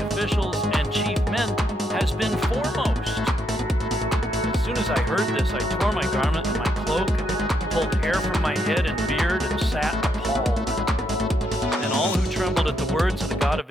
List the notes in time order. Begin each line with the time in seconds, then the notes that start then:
Already playing: F#3 F#4 G#4 D#5 G#5, sub drop
0.00 G#1 G#3, cross-stick, closed hi-hat
0.11 G#1 A3, open hi-hat
0.21 G#1, closed hi-hat
0.32 G#3, kick, cross-stick, closed hi-hat
0.42 G#1 A3, closed hi-hat
0.53 G#1, cross-stick, open hi-hat
0.63 G#1 G#3, closed hi-hat
0.74 A3, kick, cross-stick, clap, closed hi-hat
0.85 G#1, closed hi-hat
0.95 G#1 G#3, open hi-hat
1.06 G#1 A3, cross-stick, closed hi-hat
1.16 kick, closed hi-hat
1.27 G#1 G#3, cross-stick, closed hi-hat
1.37 G#1 A3, open hi-hat
1.48 G#1, cross-stick, closed hi-hat
1.59 G#3, kick, clap, closed hi-hat
1.69 G#2 A3, closed hi-hat
1.80 G#2, cross-stick, open hi-hat
1.90 G#2 G#3, closed hi-hat
2.01 B3 A4, kick, cross-stick, closed hi-hat
2.11 A1, closed hi-hat
2.22 A1 A3, cross-stick, open hi-hat
2.32 A1 B3 B5, closed hi-hat
2.38 E5
2.43 kick, clap, closed hi-hat
2.54 C#2 A3, cross-stick, closed hi-hat
2.64 C#2 B3, open hi-hat
2.75 C#2, cross-stick, closed hi-hat
2.85 A3, kick, closed hi-hat
2.96 A1 B3, cross-stick, closed hi-hat
3.06 A1, open hi-hat
3.17 A1 A3, closed hi-hat
3.28 B3, kick, cross-stick, clap, closed hi-hat
3.38 A1, closed hi-hat
3.49 A1 A3, cross-stick, open hi-hat
3.59 A1 B3, closed hi-hat
3.70 kick, cross-stick, closed hi-hat
3.80 A1 A3, closed hi-hat
3.91 A1 B3, open hi-hat
4.01 A1, cross-stick, closed hi-hat
4.12 A3, kick, clap, closed hi-hat
4.23 A1 B3, cross-stick, closed hi-hat
4.33 A1, open hi-hat
4.44 A1 A3, cross-stick, closed hi-hat
4.54 B3, kick, closed hi-hat
4.65 A1, closed hi-hat
4.75 A1 G#3, cross-stick, open hi-hat
4.86 A1 A3, closed hi-hat
4.97 A3, kick, cross-stick, clap, closed hi-hat
5.07 A2 A3, closed hi-hat
5.18 A2 A3, cross-stick, open hi-hat
5.28 A2 E4, closed hi-hat
5.39 F#3 G#4, kick, closed hi-hat
5.49 G#1 G#3, closed hi-hat
5.60 G#1 A3 G#5, cross-stick, open hi-hat
5.71 G#1 F#3, closed hi-hat
5.78 G#3 D#5, kick, cross-stick, clap, closed hi-hat
5.92 C2 A3, closed hi-hat
6.02 C2 F#3, cross-stick, open hi-hat
6.13 C2 G#3, closed hi-hat
6.23 A3, kick, closed hi-hat
6.34 G#1 F#3, cross-stick, closed hi-hat
6.44 G#1 G#3, open hi-hat
6.55 G#1 A3, cross-stick, closed hi-hat
6.66 F#3, kick, clap, closed hi-hat
6.76 G#1 G#3, cross-stick, closed hi-hat
6.87 G#1 A3, open hi-hat
6.97 G#1 F#3, closed hi-hat
7.08 G#3, kick, cross-stick, closed hi-hat
7.18 G#1 A3, closed hi-hat
7.29 G#1 F#3, cross-stick, open hi-hat
7.39 G#1 G#3, closed hi-hat
7.50 A3, kick, cross-stick, clap, closed hi-hat
7.61 G#1 F#3, closed hi-hat
7.71 G#1 G#3, open hi-hat
7.82 G#1 A3, cross-stick, closed hi-hat
7.92 F#3, kick, closed hi-hat
8.03 G#1 G#3, cross-stick, closed hi-hat
8.13 G#1 A3, open hi-hat
8.24 G#1 F#3, cross-stick, closed hi-hat
8.35 G#3, kick, clap, closed hi-hat
8.45 G#2 A3, closed hi-hat
8.56 G#2 F#3, cross-stick, open hi-hat
8.66 G#2 G#3, closed hi-hat
8.77 B3 A4, kick, cross-stick, closed hi-hat
8.87 A1 G#3, closed hi-hat
8.94 A1 A3 E5, cross-stick, open hi-hat
9.08 A1 B3 B5, closed hi-hat
9.19 G#3, kick, clap, closed hi-hat
9.30 C#2 A3, cross-stick, closed hi-hat
9.40 C#2 B3, open hi-hat
9.51 C#2 G#3, cross-stick, closed hi-hat
9.61 A3, kick, closed hi-hat
9.72 A1 B3, cross-stick, closed hi-hat
9.82 A1 G#3, open hi-hat
9.93 A1 A3, closed hi-hat
10.04 B3, kick, cross-stick, clap, closed hi-hat
10.14 A1 G#3, closed hi-hat
10.25 A1 A3, cross-stick, open hi-hat
10.35 A1 B3, closed hi-hat
10.46 G#3, kick, cross-stick, closed hi-hat
10.56 A1 A3, closed hi-hat
10.67 A1 B3, open hi-hat
10.78 A1 G#3, cross-stick, closed hi-hat
10.88 A3, kick, clap, closed hi-hat
10.99 A1 B3, cross-stick, closed hi-hat
11.09 A1 G#3, open hi-hat
11.20 A1 A3, cross-stick, closed hi-hat
11.30 B3, kick, closed hi-hat, reverse cymbal
11.41 A1 G#3, closed hi-hat
11.51 A1 A3, cross-stick, open hi-hat
11.62 A1 B3, closed hi-hat
11.73 cross-stick, clap, closed hi-hat
11.83 A2 G#3, closed hi-hat
11.94 A2 B3, cross-stick, open hi-hat
12.04 A2, closed hi-hat
12.15 F#3 C#4 G#4, kick, closed hi-hat, crash
12.25 G#1 F#3, closed hi-hat
12.36 G#1 A3, cross-stick, open hi-hat
12.45 G#1 F#3 G#5, closed hi-hat
12.52 D#5
12.57 F#3, kick, cross-stick, clap, closed hi-hat
12.68 C2 A3, closed hi-hat
12.78 C2 F#3, cross-stick, open hi-hat
12.89 C2 F#3, closed hi-hat
12.99 A3, kick, closed hi-hat
13.10 G#1 F#3, cross-stick, closed hi-hat
13.21 G#1 F#3, open hi-hat
13.31 G#1 A3, cross-stick, closed hi-hat
13.42 F#3, kick, clap, closed hi-hat
13.52 G#1 F#3, cross-stick, closed hi-hat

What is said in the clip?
officials and chief men has been foremost. As soon as I heard this, I tore my garment and my cloak and pulled hair from my head and beard and sat appalled. Then all who trembled at the words of the God of